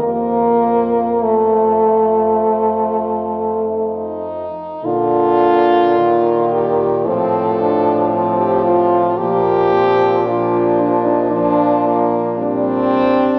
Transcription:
X:1
M:4/4
L:1/16
Q:1/4=55
K:Bb
V:1 name="French horn"
c4 c8 E4 | F6 G2 A4- A G F2 | G4 F2 D E D3 z C4 |]
V:2 name="French horn"
F4 F8- F2 z2 | z8 C2 D2 C4 | B,2 C2 D4 F2 B,2 D4 |]
V:3 name="French horn" clef=bass
B,4 A,8- A,2 z2 | D,4 E,4 F,8 | F,4 F,4 F,3 z G,4 |]
V:4 name="French horn" clef=bass
F,,12- F,,2 z2 | B,,8 A,,8 | B,,12- B,,3 z |]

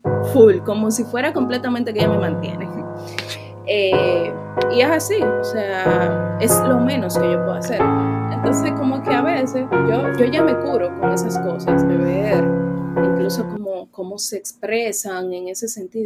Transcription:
X:1
M:3/4
L:1/8
Q:1/4=93
K:G#dor
V:1 name="Grand piano"
[G,FB]4 [G,FG]2 | [E,DB]6 | [G,FB] z [G,FB] z [G,FB] z | [E,DB] z [E,DG] z [E,DB] z |
[CG=A] z [G,C=E] z [CGA] z | [F,EA] c [F,EAd] e [E,F,Af] f | [E,CB] z [E,CB] z [E,CB] z |]
V:2 name="Grand piano" clef=bass
[G,,,G,,]6 | [G,,,G,,]6 | [G,,,G,,]6 | [G,,,G,,]6 |
[=A,,,=A,,]6 | [F,,,F,,]6 | [C,,C,]6 |]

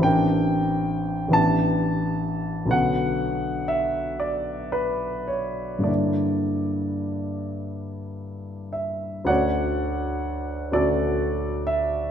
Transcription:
X:1
M:6/8
L:1/8
Q:3/8=40
K:D
V:1 name="Grand piano"
g3 a2 z | f2 e d B c | d4- d e | [cdf]3 [FAd]2 e |]
V:2 name="Grand piano"
[A,,,E,=CD_B]3 [A,,,E,=B,DG]3 | [B,,,D,B,CF]6 | [G,,D,_B,DE]6 | [D,,D,A,CF]3 [D,,D,A,C]3 |]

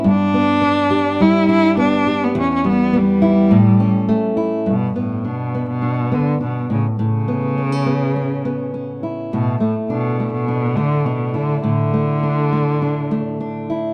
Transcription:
X:1
M:4/4
L:1/16
Q:1/4=103
K:Glyd
V:1 name="Steel-string acoustic guitar"
G,,2 B,2 D2 G2 G,2 D2 B,2 G2 | E,,2 G,2 B,2 E2 A,,2 C2 A,2 E2 | G,,2 B,2 D2 B,2 D2 B,2 D2 A,,2 | A,,2 B,2 B, C B,2 C2 B,2 C2 E2 |
A,,2 A,2 D2 A,2 D2 A,2 D2 E2 | A,,2 A,2 D2 A,2 D2 A,2 D2 E2 |]
V:2 name="Cello" clef=bass
D8 E2 E2 D3 B, | C C B,2 G,8- G,2 z2 | B,,2 A,,2 B,,3 B,,3 D,2 B,,2 C,2 | C,12- C,2 z2 |
B,,2 A,,2 B,,3 B,,3 D,2 B,,2 D,2 | D,12- D,2 z2 |]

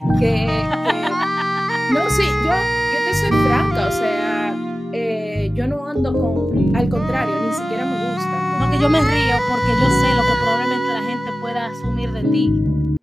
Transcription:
X:1
M:4/4
L:1/16
Q:"Swing 16ths" 1/4=74
K:Ablyd
V:1 name="Tenor saxophone"
z2 E2 F G3 B A3 B4 | G2 F6 z8 | z2 E3 F3 _G3 A B2 _c2- | _c12 z4 |]
V:2 name="FM electric piano"
z16 | z12 z [CA] [Ec] [DB]- | [DB] z12 z3 | z16 |]
V:3 name="FM electric piano" clef=bass
[C,F,B,Eg]16 | [C,F,B,EG]16 | [B,,E,_G,A,_D]16 | [^A,,^D,_A,^CF^F]12 [^A,,^C,_A,C^D]4 |]
V:4 name="Fingered electric bass" clef=bass
A,,,3 z6 z C,,2 B,,,2 z G,,, | A,,,3 z6 z A,,,2 z F,,, F,,,2 | _G,,,3 z6 z B,,,2 A,,,2 z B,,, | =B,,,3 z6 z B,,,2 z A,,, D,,2 |]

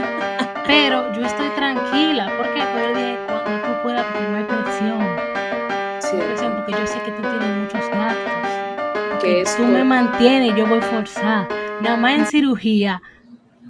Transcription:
X:1
M:4/4
L:1/8
Q:1/4=175
K:Gphr
V:1 name="Grand piano"
[B,Bd] [G,Gg]2 [Ddf] [A,Aa] [Ddf]2 [A,Aa] | [A,Aa]2 [_C_c_d] [G,Gg]2 [B,B=d] [B,Bd] [G,Gg] | [B,Bd] [G,Gg]2 [Ddf] [A,Aa] [Ddf]2 [A,Aa] | [A,Aa]2 [_C_c_d] [G,Gg]2 [B,B=d] [B,Bd] [G,Gg] |
[B,Bd] [G,Gg]2 [Ddf] [A,Aa] [Ddf]2 [A,Aa] | [A,Aa]2 [_C_c_d] [G,Gg]2 [B,B=d] [B,Bd] [G,Gg] | [B,Bd] [G,Gg]2 [Ddf] [A,Aa] [Ddf]2 [A,Aa] | [A,Aa]2 [_C_c_d] [G,Gg]2 [B,B=d] [B,Bd] [G,Gg] |
z [B,Bd]2 [A,Aa]2 [A,Aa]2 [A,Aa] |]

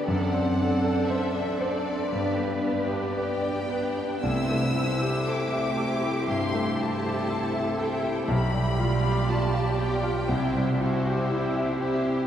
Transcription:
X:1
M:4/4
L:1/16
Q:1/4=59
K:G
V:1 name="Violin section"
f4 e2 d4 z2 g4 | e'4 d'4 c'2 a4 g2 | b4 a2 g4 z6 |]
V:2 name="Violin section"
[Ad]2 [Ad]4 [Ad]2 [Gd]2 [Gd]4 [Gd]2 | [Gc]2 [Gc]4 [Gc]4 [Gc]4 [Gc]2 | z2 [Gd]4 [Gd]2 [Gc]2 [Gc]4 [Gc]2 |]
V:3 name="Cello section"
A2 A6 B4 G2 D2 | E4 G8 A4 | G2 =F2 G4 E2 ^F2 E2 G2 |]
V:4 name="Grand piano"
F,, C D A c d c D G,, B, D G B d B D | C,, A, E G A e A E G,, A, E G A e A E | B,,, G, =F G F =f G F C,, G, E G E e G E |]
V:5 name="Viola section"
[CD]2 [CD]4 [CD]2 [B,D]2 [B,D]4 [B,D]2 | [A,E]2 [A,E]4 [A,E]4 [A,E]4 [A,E]2 | z2 [B,=F]4 [B,F]2 [CE]2 [CE]4 [CE]2 |]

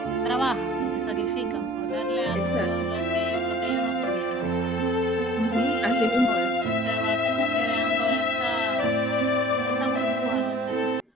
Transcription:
X:1
M:6/8
L:1/8
Q:3/8=55
K:Flyd
V:1 name="Violin section"
A4 z c | d2 e f2 d | A3 f3 | e6 |
d3 e z A |]
V:2 name="Felt piano"
[D,,F] D C F D F | F,, F E F C F | F,, C B, F C F | A,, E D E C E |
A,, C B, E C E |]
V:3 name="Viola"
F6 | C6- | C6 | C6- |
C6 |]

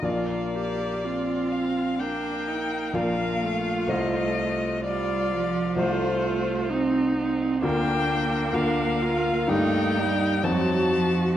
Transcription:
X:1
M:4/4
L:1/8
Q:1/4=63
K:Bb
V:1 name="Violin"
d3 f g2 f2 | e2 d2 c2 z2 | g2 f2 g2 a2 |]
V:2 name="Viola"
F G F2 D E F2- | F2 F2 F2 E2 | D2 D F E2 _G2 |]
V:3 name="Grand piano"
[B,,,B,Fd]6 [B,,,B,Fd]2 | [C,,A,Fc]4 [C,,A,Fc]4 | [D,,B,FB]2 [D,,B,FB]2 [G,,B,EG]2 [F,,CE_G]2 |]
V:4 name="Cello"
B,2 C2 B,2 B, A,- | A,2 G, F, A,2 C C | B,4 A, G, _G, F, |]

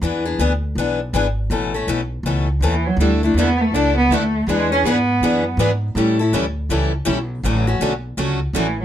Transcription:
X:1
M:4/4
L:1/16
Q:"Swing" 1/4=162
K:D
V:1 name="Steel-string acoustic guitar"
z16 | z16 | [D,A,DEA]2 z2 [D,A,DEA] z3 [D,A,DEA]2 z2 [D,A,DEA] z3 | [E,B,D^GB]2 z2 [E,B,DGB] z3 [E,B,DGB]2 z2 [E,B,DGB] z3 |
[E,G,CEA]2 z2 [E,G,CEA] z3 [E,G,CEA]2 z2 [E,G,CEA] z3 | [D,A,CFA]2 z2 [D,A,CFA] z3 [D,A,CFA]2 z2 [D,A,CFA] z3 |]
V:2 name="Steel-string acoustic guitar"
[E,B,D^G]2 [B,DG]2 [E,B,DG] z3 [E,B,DG]2 z2 [E,B,DG] z3 | [B,,E,A,CA]2 [A,CA]2 [B,,E,A,CA] z3 [B,,E,A,CA]2 z2 [B,,E,A,CA] z3 | [D,A,DEA]2 [DEA]2 [D,A,DEA] z3 [D,A,DEA]2 z2 [D,A,DEA] z3 | [E,B,D^G]2 [B,DG]2 [E,B,DG] z3 [E,B,DG]2 z2 [E,B,DG] z3 |
[E,G,CEA]2 [CEA]2 [E,G,CEA] z3 [E,G,CEA]2 z2 [E,G,CEA] z3 | [D,F,A,CF]2 [A,CF]2 [D,F,A,CF] z3 [D,F,A,CF]2 z2 [D,F,A,CF] z3 |]
V:3 name="Cello"
z16 | z8 z3 z/2 D,/2 E,2 F,2 | G,2 A,2 B,2 A,2 D2 B,2 A,4 | ^G,2 C2 B,8 z4 |
z16 | z12 E,2 F,2 |]
V:4 name="Upright bass" clef=bass
E,,4 D,,4 B,,,4 ^G,,,4 | A,,,4 B,,,4 C,,4 _E,,4 | D,,4 E,,4 C,,4 D,,4 | E,,4 ^G,,4 F,,4 G,,4 |
A,,4 D,,4 C,,4 B,,,4 | A,,,4 B,,,4 C,,4 A,,,4 |]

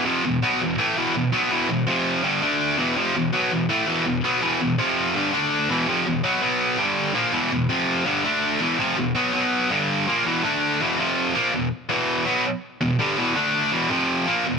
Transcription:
X:1
M:4/4
L:1/8
Q:1/4=165
K:Em
V:1 name="Distorted electric guitar" clef=bass
[=F,,C,=F,] [E,,B,,] [B,,^F,B,] [E,,B,,] [A,,E,A,] [E,,B,,E,] [E,,B,,] [B,,F,B,] | [E,,B,,E,] [E,,B,,] [=F,,C,=F,]2 [G,,D,G,] [D,A,D]2 [E,,B,,E,] | [=F,,C,=F,] [E,,B,,] [B,,^F,B,] [E,,B,,] [A,,E,A,] [E,,B,,E,] [E,,B,,] [B,,F,B,] | [E,,B,,E,] [E,,B,,] [=F,,C,=F,]2 [G,,D,G,] [D,A,D]2 [E,,B,,E,] |
[=F,,C,=F,] [E,,B,,] [B,,^F,B,] [B,,F,B,]2 [G,,D,G,]2 [^A,,=F,^A,] | [E,,B,,E,] [E,,B,,] [=F,,C,=F,]2 [G,,D,G,] [D,A,D]2 [E,,B,,E,] | [=F,,C,=F,] [E,,B,,] [B,,^F,B,] [B,,F,B,]2 [G,,D,G,]2 [^A,,^E,^A,] | [E,,B,,E,] [D,A,D]2 [E,,B,,E,] [=F,,C,=F,]2 [^A,,F,^A,] [E,,B,,] |
z [E,,B,,E,]2 [B,,F,B,] z2 [E,,B,,] [G,,D,G,] | [E,,B,,E,] [D,A,D]2 [E,,B,,E,] [=F,,C,=F,]2 [^A,,F,^A,] [E,,B,,] |]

